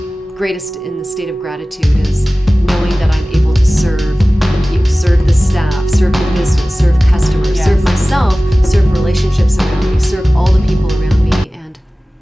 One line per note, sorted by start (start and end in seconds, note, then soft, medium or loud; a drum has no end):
0.00 1.82 F#4 medium
1.83 3.11 F#1 loud
1.83 11.44 F#4 medium
1.83 kick loud
1.83 closed hi-hat medium
1.95 high conga medium
2.05 closed hi-hat medium
2.26 closed hi-hat medium
2.47 kick loud
2.47 closed hi-hat medium
2.47 high conga medium
2.69 snare loud
2.69 clap medium
2.69 closed hi-hat medium
2.82 high bongo medium
2.91 snare medium
2.91 closed hi-hat medium
3.03 kick medium
3.12 closed hi-hat medium
3.34 3.54 B1 loud
3.34 closed hi-hat medium
3.34 low conga medium
3.56 4.87 F#1 loud
3.56 kick loud
3.56 closed hi-hat medium
3.68 high conga medium
3.77 closed hi-hat medium
3.77 low conga medium
3.99 closed hi-hat medium
4.20 kick loud
4.20 closed hi-hat medium
4.20 high bongo medium
4.20 high conga medium
4.42 snare loud
4.42 clap medium
4.42 closed hi-hat medium
4.54 high bongo medium
4.64 closed hi-hat medium
4.76 kick medium
4.85 4.96 D#2 loud
4.85 closed hi-hat medium
5.07 5.27 F#1 medium
5.07 kick loud
5.07 closed hi-hat medium
5.20 high bongo medium
5.28 6.57 F#1 loud
5.28 kick loud
5.28 closed hi-hat medium
5.41 high conga medium
5.50 closed hi-hat soft
5.71 closed hi-hat medium
5.93 kick loud
5.93 closed hi-hat soft
5.93 high conga loud
6.15 snare loud
6.15 clap loud
6.15 closed hi-hat medium
6.27 high bongo medium
6.36 snare medium
6.36 closed hi-hat medium
6.48 kick medium
6.58 closed hi-hat medium
6.79 6.99 B1 loud
6.79 closed hi-hat soft
6.79 low conga medium
7.01 8.54 F#1 loud
7.01 kick loud
7.01 closed hi-hat medium
7.14 high conga medium
7.22 snare medium
7.22 closed hi-hat medium
7.22 low conga medium
7.44 closed hi-hat medium
7.66 kick loud
7.66 closed hi-hat medium
7.66 high bongo medium
7.66 high conga loud
7.87 snare loud
7.87 clap medium
7.87 closed hi-hat medium
8.00 high bongo medium
8.09 closed hi-hat soft
8.21 kick medium
8.30 closed hi-hat medium
8.52 8.72 E1 loud
8.52 kick loud
8.52 closed hi-hat soft
8.64 high bongo medium
8.74 10.02 F#1 loud
8.74 kick loud
8.74 closed hi-hat medium
8.86 high conga medium
8.95 closed hi-hat soft
9.17 closed hi-hat medium
9.38 kick loud
9.38 closed hi-hat medium
9.38 high conga medium
9.60 snare loud
9.60 clap medium
9.60 closed hi-hat medium
9.72 high bongo medium
9.82 snare medium
9.82 closed hi-hat medium
9.94 kick medium
10.03 closed hi-hat medium
10.24 10.45 B1 loud
10.24 closed hi-hat soft
10.24 low conga medium
10.46 11.44 F#1 loud
10.46 kick loud
10.46 closed hi-hat medium
10.59 high conga medium
10.68 closed hi-hat medium
10.68 low conga medium
10.89 closed hi-hat medium
11.11 kick loud
11.11 closed hi-hat medium
11.11 high bongo medium
11.11 high conga medium
11.33 snare loud
11.33 clap medium
11.33 closed hi-hat medium